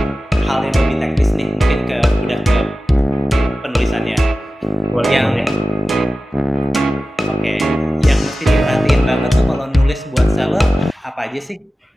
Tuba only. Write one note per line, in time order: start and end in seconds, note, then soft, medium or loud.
0.32 0.71 G#1 medium
0.75 1.14 D#2 medium
1.18 1.57 G#1 medium
1.61 2.00 B1 medium
2.04 2.42 G#1 medium
2.46 2.67 G#1 medium
2.89 3.28 C#2 loud
3.33 3.53 B1 medium
3.76 4.14 A1 medium
4.61 5.00 G#1 medium
5.04 5.43 F#1 medium
5.47 5.86 G#1 medium
5.90 6.10 B1 medium
6.33 6.72 C#2 loud
6.76 6.96 C#2 medium
7.19 7.58 G#1 medium
7.62 8.00 D#2 medium
8.04 8.24 G#1 loud
8.47 8.67 F#1 medium
8.70 8.88 G#1 loud
8.89 9.28 B1 medium
9.32 9.53 B1 medium
10.18 10.57 G#1 medium
10.61 10.91 F#1 medium